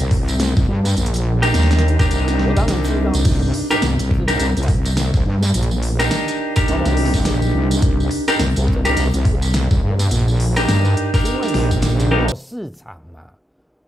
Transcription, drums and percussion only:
0.00 tambourine
0.11 kick, open hi-hat
0.28 closed hi-hat, tambourine
0.40 snare, closed hi-hat, tambourine
0.57 kick, snare, tambourine
0.85 snare, closed hi-hat, tambourine
0.97 closed hi-hat, tambourine
1.06 closed hi-hat
1.14 closed hi-hat, tambourine
1.16 closed hi-hat
1.43 closed hi-hat, tambourine
1.54 snare, closed hi-hat, tambourine
1.60 snare
1.63 snare
1.71 snare, closed hi-hat, tambourine
1.73 snare
1.79 snare, closed hi-hat
1.88 closed hi-hat
1.99 kick, closed hi-hat, tambourine
2.11 closed hi-hat, tambourine
2.28 snare, closed hi-hat, tambourine
2.39 snare
2.57 kick, closed hi-hat, tambourine
2.68 snare, closed hi-hat, tambourine
2.85 closed hi-hat, tambourine
3.14 closed hi-hat, tambourine
3.25 kick, closed hi-hat, crash, tambourine
3.42 tambourine
3.54 open hi-hat
3.71 closed hi-hat, tambourine
3.82 snare, closed hi-hat, tambourine
3.99 closed hi-hat, tambourine
4.11 kick
4.28 closed hi-hat, tambourine
4.39 closed hi-hat, tambourine
4.57 closed hi-hat, tambourine
4.63 closed hi-hat
4.68 kick, closed hi-hat, open hi-hat
4.77 closed hi-hat
4.85 closed hi-hat, tambourine
4.97 snare, closed hi-hat, tambourine
5.14 kick, snare, tambourine
5.17 snare
5.20 snare
5.23 snare
5.25 snare
5.30 snare
5.34 snare
5.38 snare
5.43 snare, closed hi-hat, tambourine
5.48 closed hi-hat
5.54 closed hi-hat, tambourine
5.63 closed hi-hat
5.71 tambourine
5.83 open hi-hat
6.00 closed hi-hat, tambourine
6.11 snare, closed hi-hat, tambourine
6.28 closed hi-hat, tambourine
6.56 kick, closed hi-hat, tambourine
6.68 closed hi-hat, tambourine
6.85 snare, closed hi-hat, tambourine
6.97 open hi-hat
7.05 open hi-hat
7.14 kick, closed hi-hat, open hi-hat, tambourine
7.20 open hi-hat
7.25 snare, closed hi-hat, tambourine
7.42 tambourine
7.71 closed hi-hat, tambourine
7.82 kick, closed hi-hat, tambourine
8.00 tambourine
8.11 open hi-hat
8.28 closed hi-hat, tambourine
8.39 snare, closed hi-hat, tambourine
8.56 closed hi-hat, tambourine
8.68 kick
8.85 closed hi-hat, tambourine
8.97 closed hi-hat, tambourine
9.14 closed hi-hat, tambourine
9.25 kick, open hi-hat
9.42 closed hi-hat, tambourine
9.54 snare, closed hi-hat, tambourine
9.71 kick, snare, tambourine
9.99 snare, closed hi-hat, tambourine
10.11 closed hi-hat, tambourine
10.28 tambourine
10.40 open hi-hat
10.56 closed hi-hat, tambourine
10.69 snare, closed hi-hat, tambourine
10.85 tambourine
10.97 closed hi-hat
11.14 kick, closed hi-hat, tambourine
11.25 closed hi-hat, tambourine
11.43 snare, tambourine
11.48 closed hi-hat
11.54 snare, open hi-hat
11.71 kick, closed hi-hat, tambourine
11.82 snare, closed hi-hat, tambourine
12.00 closed hi-hat, tambourine
12.28 closed hi-hat, tambourine

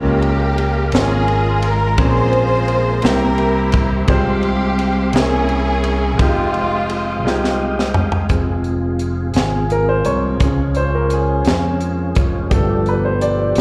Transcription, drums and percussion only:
0.22 ride
0.58 ride
0.92 snare, ride
1.28 ride
1.62 ride
1.98 kick, ride
2.33 ride
2.68 ride
3.02 snare, ride
3.38 ride
3.72 kick, ride
4.08 kick, ride
4.43 ride
4.79 ride
5.13 snare, ride
5.49 ride
5.84 ride
6.19 kick, ride
6.54 ride
6.90 ride
7.27 snare
7.44 snare
7.79 snare
7.94 floor tom
8.12 floor tom
8.29 kick, closed hi-hat
8.64 closed hi-hat
8.99 closed hi-hat
9.34 snare, closed hi-hat
9.70 closed hi-hat
10.05 closed hi-hat
10.40 kick, closed hi-hat
10.75 closed hi-hat
11.10 closed hi-hat
11.45 snare, closed hi-hat
11.80 closed hi-hat
12.15 kick, closed hi-hat
12.51 kick, closed hi-hat
12.86 closed hi-hat
13.21 closed hi-hat
13.55 closed hi-hat

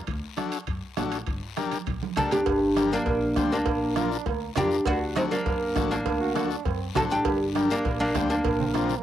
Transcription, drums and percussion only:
0.07 bombo low, high timbale, long guiro
0.37 bombo rim, high conga, high timbale, short guiro
0.52 high timbale, short guiro
0.67 bombo low, high timbale, long guiro
0.97 bombo rim, high conga, high timbale, low timbale, short guiro
1.12 high timbale, short guiro
1.27 bombo low, high timbale, long guiro
1.57 bombo rim, high conga, high timbale, short guiro
1.72 high conga, high timbale, short guiro
1.86 bombo low, high conga, high timbale, long guiro
2.03 high conga
2.16 bombo low, bombo rim, low conga, high timbale, short guiro
2.31 low conga, high timbale, short guiro
2.46 bombo low, cowbell, long guiro
2.77 bombo rim, cowbell, high conga, short guiro
2.92 high conga, short guiro
3.06 bombo low, cowbell, long guiro
3.36 bombo low, bombo rim, cowbell, high conga, short guiro
3.52 short guiro
3.66 bombo low, cowbell, long guiro
3.96 bombo rim, cowbell, high conga, short guiro
4.12 short guiro
4.26 bombo low, cowbell, long guiro
4.55 bombo rim, cowbell, high conga, low conga, short guiro
4.71 short guiro
4.86 bombo low, cowbell, long guiro
5.16 bombo rim, cowbell, high conga, short guiro
5.31 high conga, short guiro
5.46 bombo low, cowbell, long guiro
5.76 bombo low, bombo rim, cowbell, high conga, short guiro
5.91 short guiro
6.06 bombo low, cowbell, long guiro
6.36 bombo rim, cowbell, high conga, short guiro
6.50 short guiro
6.65 bombo low, cowbell, long guiro
6.95 bombo low, bombo rim, cowbell, high conga, low conga, short guiro
7.10 short guiro
7.25 bombo low, cowbell, long guiro
7.55 bombo rim, cowbell, high conga, short guiro
7.70 short guiro
7.85 bombo low, cowbell, long guiro
8.01 bombo rim
8.15 bombo low, bombo rim, cowbell, high conga, short guiro
8.30 short guiro
8.44 bombo low, cowbell, long guiro
8.60 low conga
8.74 bombo rim, cowbell, high conga, short guiro
8.89 high conga, short guiro

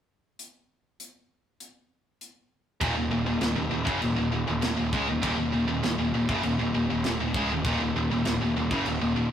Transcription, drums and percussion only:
0.39 closed hi-hat
1.00 closed hi-hat
1.60 closed hi-hat
2.21 closed hi-hat
2.81 kick, china
3.41 snare, china
3.87 kick
4.02 china
4.62 snare, china
4.93 kick
5.23 kick, china
5.83 snare, china
6.29 kick
6.43 china
7.04 snare, china
7.34 kick
7.65 kick, china
8.25 snare, china
8.71 kick
8.86 china

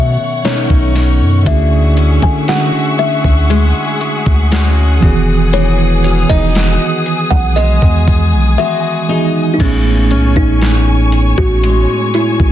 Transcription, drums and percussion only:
0.45 snare, closed hi-hat
0.70 kick
0.96 open hi-hat
1.46 kick, closed hi-hat
1.97 closed hi-hat
2.22 kick
2.48 snare, closed hi-hat
2.99 closed hi-hat
3.24 kick
3.51 closed hi-hat
4.01 closed hi-hat
4.26 kick
4.52 snare, closed hi-hat
5.03 kick
5.54 closed hi-hat
6.04 closed hi-hat
6.30 kick
6.55 snare, closed hi-hat
7.06 closed hi-hat
7.31 kick
7.57 closed hi-hat
7.82 kick
8.08 kick, closed hi-hat
9.60 kick, closed hi-hat, crash
10.11 closed hi-hat
10.36 kick
10.62 snare, closed hi-hat
11.12 closed hi-hat
11.38 kick
11.64 closed hi-hat
12.14 closed hi-hat
12.40 kick

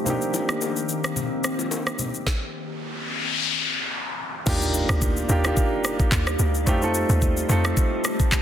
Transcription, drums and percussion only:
0.06 low conga, shaker
0.22 shaker
0.34 low bongo, shaker
0.49 cross-stick, shaker
0.61 high bongo, shaker
0.76 shaker
0.89 shaker
1.04 cross-stick, shaker
1.16 low conga, shaker
1.44 cross-stick, shaker
1.59 low bongo, shaker
1.71 high bongo, shaker
1.87 cross-stick, shaker
1.99 low conga, shaker
2.14 shaker
2.27 kick, snare
4.47 kick, crash, shaker
4.62 shaker
4.74 shaker
4.89 cross-stick, shaker
5.02 kick, shaker
5.17 shaker
5.29 shaker
5.44 cross-stick, shaker
5.57 kick, shaker
5.84 cross-stick, shaker
6.00 kick, shaker
6.12 kick, clap, shaker
6.27 cross-stick, shaker
6.39 shaker
6.55 shaker
6.67 kick, shaker
6.82 shaker
6.94 shaker
7.09 shaker
7.22 kick, shaker
7.37 shaker
7.49 shaker
7.65 cross-stick, shaker
7.77 kick, shaker
8.04 cross-stick, shaker
8.20 kick, shaker
8.32 kick, clap, shaker

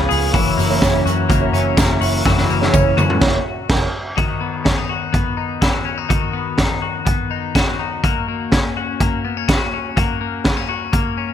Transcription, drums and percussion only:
0.10 hi-hat pedal, open hi-hat, tambourine
0.34 kick, hi-hat pedal, open hi-hat, tambourine
0.58 hi-hat pedal, open hi-hat, tambourine
0.81 kick, snare, hi-hat pedal, open hi-hat, tambourine
1.06 hi-hat pedal, open hi-hat, tambourine
1.30 kick, hi-hat pedal, open hi-hat, tambourine
1.54 hi-hat pedal, open hi-hat, tambourine
1.77 kick, snare, hi-hat pedal, open hi-hat, tambourine
2.02 hi-hat pedal, open hi-hat, tambourine
2.26 kick, snare, tambourine
2.38 snare
2.50 tambourine
2.62 snare
2.74 kick, high tom, tambourine
2.98 high tom, tambourine
3.10 mid tom
3.21 kick, snare, crash
3.69 kick, snare, crash
4.18 kick, closed hi-hat
4.65 kick, snare, closed hi-hat
5.14 kick, closed hi-hat
5.62 kick, snare, closed hi-hat
6.10 kick, closed hi-hat
6.58 kick, snare, closed hi-hat
7.06 kick, closed hi-hat
7.55 kick, snare, closed hi-hat
8.04 kick, closed hi-hat
8.52 kick, snare, closed hi-hat
9.00 kick, closed hi-hat
9.49 kick, snare, closed hi-hat
9.97 kick, closed hi-hat
10.44 kick, snare, closed hi-hat
10.93 kick, closed hi-hat

